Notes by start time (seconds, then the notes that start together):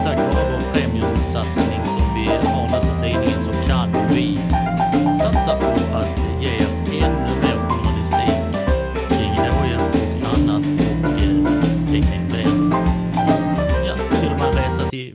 Already playing: E2 C3 A3
0.11 E5
0.16 G2 C3 G3 A#3 D4 E4 G4, snare, ride
0.32 C2 C3 G3 C5, kick, snare, ride
0.59 C3 G3, snare, ride
0.74 E2 C3 A3, snare, ride
1.01 C3 G3 A#3 D4 E4 G4, snare, ride
1.15 E2 C3 G3, kick, snare, ride
1.42 C3 G3, snare, ride
1.56 E2 C3 A3 A#3 D4 E4 G4, snare, ride
1.83 G2 C3 G3 A5, snare, ride
1.87 A#5
1.99 C2 C3 G3, kick, snare, ride
2.26 C3 G3 A#3 D4 E4 G4, snare, ride
2.30 D#5
2.41 E2 C3 A3, snare, ride
2.46 G5
2.68 C3 G3, snare, ride
2.72 D#5
2.83 E2 C3 G3, kick, snare, ride
3.10 C3 G3 E4 C5, snare, ride
3.24 E2 C3 A3, snare, ride
3.52 E2 C3 G3, snare, ride
3.66 F1 F2 C3, kick, snare, ride
3.93 F2 C3 A3 C4 D#4 G4, snare, ride
4.07 A1 F2 D3, snare, ride
4.36 F2 C3, snare, ride
4.50 A1 F2 C3 G5, kick, snare, ride
4.66 F5
4.77 F2 C3 G5, snare, ride
4.90 A1 F2 D3 F5, snare, ride
5.06 G5
5.19 D2 F2 C3 D#5, snare, ride
5.33 C2 C3 G3 G5, kick, snare, ride
5.49 D#5
5.60 C3 G3 A#3 D4 E4 G4 E5, snare, ride
5.75 E2 C3 A3, snare, ride
6.01 C3 G3, snare, ride
6.16 E2 C3 G3, kick, snare, ride
6.44 C3 G3, snare, ride
6.58 E2 C3 A3, snare, ride
6.85 G2 C3 G3, snare, ride
7.00 C2 C3 G3 A#3 D4 E4 G4, kick, snare, ride
7.28 C3 G3, snare, ride
7.42 E2 C3 A3 A#3 D4 E4 G4 D6, snare, ride
7.69 C3 G3 C6, snare, ride
7.84 E2 C3 G3 A5, kick, snare, ride
8.11 C3 G3 G5, snare, ride
8.25 E2 C3 A3 E5, snare, ride
8.53 G2 C3 G3 D5, snare, ride
8.67 C2 C3 G3 C5, kick, snare, ride
8.94 C3 G3 A4, snare, ride
9.09 E2 C3 A3 G4, snare, ride
9.37 C3 G3 A#3 D4 E4 G4, snare, ride
9.52 E2 C3 G3, kick, snare, ride
9.78 C3 G3 A#3 D4 E4 G4, snare, ride
9.93 E2 C3 A3, snare, ride
10.20 A1 C3 G3, snare
10.32 G1 G2 D3, kick, snare, ride
10.37 snare
10.62 G2 D3, snare, ride
10.77 B1 G2 E3, snare, ride
11.03 G2 D3 A3 B3 D4 F4, ride
11.07 snare
11.19 B1 G2 D3, kick, snare, ride
11.45 G2 D3 A3 B3 D4 F4, snare, ride
11.60 B1 G2 E3, snare, ride
11.86 D2 G2 D3, snare, ride
12.01 F1 F2 C3, kick, snare, ride
12.29 F2 C3, snare, ride
12.43 A1 F2 D3 D6, snare, ride
12.71 F2 C3 A3 C4 D#4 G4 C6, snare, ride
12.85 A1 F2 C3 A5, kick, snare, ride
13.12 F2 C3, snare, ride
13.17 G5
13.26 A1 F2 D3 A3 C4 D#4 G4 D#5, snare, ride
13.53 D2 F2 C3, ride
13.57 D5, snare
13.69 C2 C3 G3, kick, snare, ride
13.74 C5
13.96 C3 G3 A4, snare, ride
14.10 E2 C3 A3 A#3 D4 E4 G4, snare, ride
14.38 C3 G3 G4, snare, ride
14.42 A#4
14.52 E2 C3 G3, kick, snare, ride
14.80 C3 G3, snare, ride